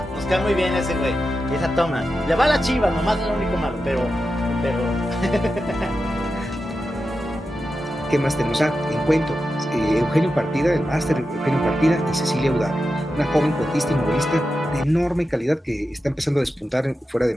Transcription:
X:1
M:4/4
L:1/16
Q:1/4=65
K:Dm
V:1 name="Pipe organ"
c6 e2 f4 f2 c2 | B6 d2 e6 ^c2 | d12 z4 | [DFA]3 G A B c2 [^G=Bd]2 ^c d [GBe]2 B d |]
V:2 name="Pipe organ" clef=bass
[C,,C,G,CE]8 [F,,,F,,A,CE]8 | [B,,,B,,F,B,D]8 [G,,,G,,G,B,E]4 [A,,,A,,G,B,^C]4 | [D,F,A,D]16 | [D,F,A,]8 [D,E,^G,=B,]8 |]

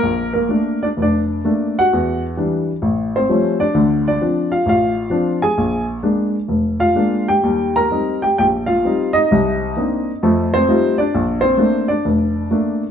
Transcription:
X:1
M:4/4
L:1/8
Q:"Swing" 1/4=131
K:Bb
V:1 name="Grand piano"
[B,B] [B,B]2 [Dd] [Dd]3 [_G_g]- | [_G_g] z4 [^B,^B]2 [Dd]- | [Dd] [Dd]2 [Ff] [Ff]3 [_A_a]- | [_A_a] z4 [Ff]2 [Gg]- |
[Gg] [Bb]2 [Gg] [Gg] [Ff]2 [Ee]- | [Ee]4- [Ee] [Cc]2 [Dd]- | [Dd] [Cc]2 [Dd]4- [Dd] |]
V:2 name="Grand piano"
B,,,2 [A,B,D] z F,,,2 [A,B,D] z | =E,,2 [=E,G,D] z A,,,2 [^E,G,A,^C] z | [D,,D,]2 [F,CD] z A,,,2 [F,CD] z | B,,,2 [_A,B,D] z F,,,2 [A,B,D] z |
[E,,G,]2 [G,CE] z B,,,2 [G,CE] z | [C,,C,]2 [B,CDE] z [F,,A,]2 [G,A,EF] z | B,,,2 [A,B,D] z F,,,2 [A,B,D] z |]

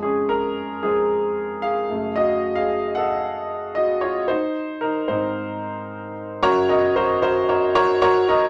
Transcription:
X:1
M:4/4
L:1/16
Q:1/4=113
K:Gblyd
V:1 name="Grand piano"
[DA]2 [DB]4 [CA]6 [Af]4 | [Ge]3 [Af]3 [=Ag]6 [Ge]2 [Fd]2 | [Ec]4 [EB]2 [Ec]8 z2 | [GBd]2 [GBe]2 [GBc]2 [GBc]2 [GBd]2 [GBd]2 [GBd]2 [GBe]2 |]
V:2 name="Grand piano" clef=bass
[F,,F,A,]4 z2 [F,,F,A,]2 z6 [G,,D,=A,]2- | [G,,D,=A,]4 z12 | z6 [A,,E,C]8- [A,,E,C]2 | [G,,D,]16 |]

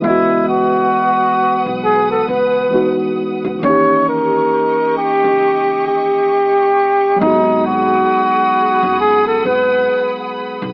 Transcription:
X:1
M:4/4
L:1/16
Q:"Swing 16ths" 1/4=67
K:C#m
V:1 name="String section"
[Bfd']16 | [=Gdc']16 | [Gfbd']16 |]
V:2 name="Flugelhorn"
E2 F6 G A B3 z3 | c2 ^A4 =G4 G6 | D2 F6 G A B3 z3 |]
V:3 name="Tine electric piano"
[E,G,B,Fd]12 [E,G,B,DF]4 | [E,^A,CD=G]16 | [F,G,B,DF]16 |]
V:4 name="Upright bass" clef=bass
C,,4 z3 B,,,3 C,,2 z3 C,, | D,,4 z3 C,,3 D,,2 z4 | G,,,4 z3 F,,,3 G,,,2 z3 B,,, |]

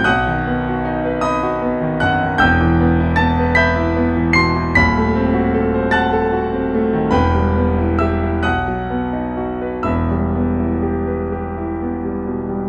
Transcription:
X:1
M:6/8
L:1/16
Q:3/8=50
K:Em
V:1 name="Grand piano"
[f^d'f']6 [^dbd']4 [ff']2 | [ge'g']4 [aa']2 [bg'b']4 [c'c'']2 | [bb']6 [af'a']6 | [Bgb]4 [ee']2 [f^d'f']6 |
[ebe']6 z6 |]
V:2 name="Grand piano"
B,,, ^D, B, F ^D B D F B, D, F,, D, | [E,,,E,,] E, B, E B, B e E B, E, B,, E, | [^D,,,^D,,] A, ^B, F A ^B f A F B, A, ^D, | [E,,,E,,] G, B, E G E B,,, F, B, ^D F B |
[E,,,E,,] G, B, E G B G E B, G, B,, G, |]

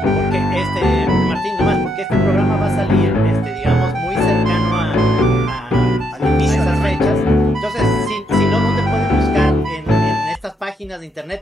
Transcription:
X:1
M:4/4
L:1/8
Q:1/4=116
K:G
V:1 name="Bandoneon"
g a b a b a g f | e g2 z2 f f g | a c' d' c' d' c' b a | g a2 z2 b b c' |
b2 g2 c' b a2 |]
V:2 name="Upright piano" clef=bass
[G,,,G,,D,G,B,G]3 [D,,D,G,B,G] [F,,^D,F,A,B,F] z [F,,D,F,A,B,F] z | [G,,,G,,E,F,G,B,]3 [G,,,G,,E,G,B,F] [A,,,A,,E,A,^CA] z [E,,,E,,E,A,CA] z | [A,,,A,,E,A,DF]3 [A,,,A,,E,A,DF] [B,,,B,,D,A,B,G] z [B,,,B,,D,A,B,G] z | [D,,D,A,CG]3 [A,,,A,,D,A,CG] [D,,D,A,B,F] z [A,,,A,,D,A,B,F] z |
[G,,,G,,D,G,B,E]3 [D,,D,G,B,E] [D,,D,F,A,E] z [A,,,A,,D,F,A,E] z |]
V:3 name="Double bass" clef=bass
G,,,3 D,, F,,, z F,,, z | G,,,3 G,,, A,,, z E,,, z | A,,,3 A,,, B,,, z B,,, z | D,,3 A,,, D,, z A,,, z |
G,,,3 D,, D,, z A,,, z |]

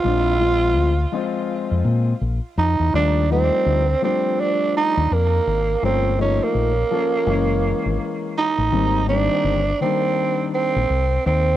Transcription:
X:1
M:4/4
L:1/16
Q:"Swing 16ths" 1/4=83
K:Eb
V:1 name="Tenor saxophone"
F6- F z6 z E2 | D2 C4 C2 D2 E2 B,4 | C2 _D B,8- B,2 z E2- | E2 D4 C4 C4 C2 |]
V:2 name="Grand piano"
[F,A,CD]2 [F,A,CF]2 z2 [F,A,CF]6 z4 | [F,G,=A,D]2 [F,G,A,E]2 z2 [F,G,A,D]6 z4 | [F,=A,B,_D]2 [F,A,B,E]2 z2 [F,B,D=A]2 [=E,^G,^A,^C]6 z2 | [E,G,B,C]2 [E,G,B,C]2 z2 [E,G,B,D]6 z4 |]
V:3 name="Fingered electric bass" clef=bass
B,,,4 D,,2 z3 F,, B,,2 B,,, z F,, =E,, | E,,4 D,,2 z4 z E,, F,,2 A,,,2 | G,,,4 B,,,2 z2 ^F,,,3 ^G,,, z3 =A,,, | A,,,4 G,,,2 z4 z B,,, C,,2 E,,2 |]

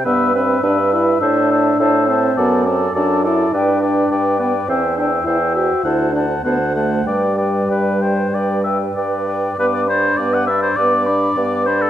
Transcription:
X:1
M:4/4
L:1/16
Q:1/4=102
K:G
V:1 name="Flute"
b2 b2 b2 b2 a2 a2 a2 a2 | a2 a2 a2 a2 g2 g2 g2 g2 | g2 g2 g2 g2 a2 a2 a2 a2 | g2 g2 g2 g2 g2 g2 g2 g2 |
d'2 b2 d'2 b2 d'2 b2 d'2 b2 |]
V:2 name="Oboe"
e2 e2 e2 e2 e2 e2 e2 e2 | d2 d2 d2 d2 d2 d2 d2 d2 | e2 e2 e2 e2 f2 f2 f2 f2 | d2 d2 B2 c2 d2 e2 d4 |
B d c2 d f e c d6 c A |]
V:3 name="Clarinet"
B2 B2 B2 B2 c2 c2 c2 c2 | A2 A2 A2 A2 B2 B2 B2 B2 | c2 c2 c2 c2 c2 c2 c2 c2 | B2 B2 B2 B2 B2 B2 B2 B2 |
B2 d2 B2 d2 B2 d2 B2 d2 |]
V:4 name="French horn"
B,2 C2 D2 E2 D6 C2 | B,2 C2 D2 E2 D6 B,2 | C2 D2 E2 F2 E2 D2 B,2 A,2 | G,12 z4 |
B,2 D2 B,2 D2 B,2 D2 B,2 D2 |]
V:5 name="Bassoon" clef=bass
G,,4 G,,4 A,,4 A,,4 | F,,4 F,,4 G,,4 G,,4 | E,,4 E,,4 D,,4 D,,4 | G,,4 G,,4 G,,4 G,,4 |
G,,4 G,,4 G,,4 G,,4 |]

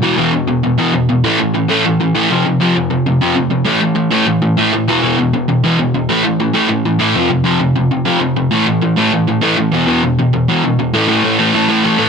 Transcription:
X:1
M:4/4
L:1/8
Q:1/4=198
K:Am
V:1 name="Overdriven electric guitar" clef=bass
[E,,B,,E,] [E,,B,,E,] [E,,B,,] [E,,B,,] [E,,B,,] [E,,B,,E,] [E,,B,,] [E,,B,,] | [A,,E,A,] [A,,E,] [A,,E,] [A,,E,A,] [A,,E,] [A,,E,] [A,,E,A,] [F,,C,F,] | [F,,C,] [F,,C,F,] [F,,C,] [F,,C,] [F,,C,] [F,,C,F,] [F,,C,] [F,,C,] | [A,,E,A,] [A,,E,] [A,,E,] [A,,E,A,] [A,,E,] [A,,E,] [A,,E,A,] [A,,E,] |
[E,,B,,E,] [E,,B,,E,] [E,,B,,] [E,,B,,] [E,,B,,] [E,,B,,E,] [E,,B,,] [E,,B,,] | [A,,E,A,] [A,,E,] [A,,E,] [A,,E,A,] [A,,E,] [A,,E,] [A,,E,A,] [F,,C,F,] | [F,,C,] [F,,C,F,] [F,,C,] [F,,C,] [F,,C,] [F,,C,F,] [F,,C,] [F,,C,] | [A,,E,A,] [A,,E,] [A,,E,] [A,,E,A,] [A,,E,] [A,,E,] [A,,E,A,] [A,,E,] |
[E,,B,,E,] [E,,B,,E,] [E,,B,,] [E,,B,,] [E,,B,,] [E,,B,,E,] [E,,B,,] [E,,B,,] | [K:C] [A,,E,A,] [A,,E,A,] [A,,E,A,] [A,,E,A,] [A,,E,A,] [A,,E,A,] [A,,E,A,] [A,,E,A,] |]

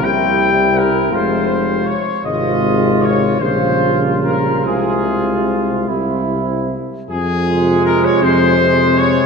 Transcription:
X:1
M:6/8
L:1/16
Q:3/8=52
K:Fm
V:1 name="Trumpet section"
g4 B2 c4 d2 | e4 d2 c4 B2 | A6 z6 | A4 B d c4 d2 |]
V:2 name="Flugelhorn"
=E6 F4 z2 | F6 F6 | F6 =E4 z2 | z2 A,6 A,4 |]
V:3 name="Euphonium" clef=bass
G,6 A,4 z2 | A,6 G,6 | A,6 G,4 z2 | F6 C6 |]
V:4 name="Trombone" clef=bass
C,6 C,4 z2 | C,6 D,6 | C,6 C,4 z2 | z2 C,6 C,4 |]
V:5 name="Tuba" clef=bass
C,,6 F,,,4 z2 | A,,,6 B,,,6 | C,,6 C,,4 z2 | F,,6 F,,6 |]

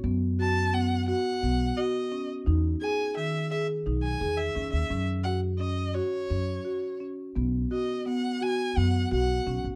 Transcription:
X:1
M:7/8
L:1/16
Q:1/4=86
K:Bmix
V:1 name="Violin"
z2 a2 f2 f4 d3 z | z2 g2 e2 e2 z g2 e2 e- | e z f2 d2 c6 z2 | z2 d2 f2 g2 f2 f3 z |]
V:2 name="Marimba"
B,2 F2 B,2 F2 B,2 F2 C2 | D2 G2 D,2 G2 D2 G2 C2 | C2 F2 C2 F2 C2 F2 C2 | B,2 F2 B,2 F2 B,2 F2 C2 |]
V:3 name="Upright bass" clef=bass
F,,8 B,,,2 z4 | E,,2 z6 B,,,2 E,,2 E,, D,, | F,,8 F,,2 z4 | B,,,2 z6 F,,2 B,,,2 B,,, A,,, |]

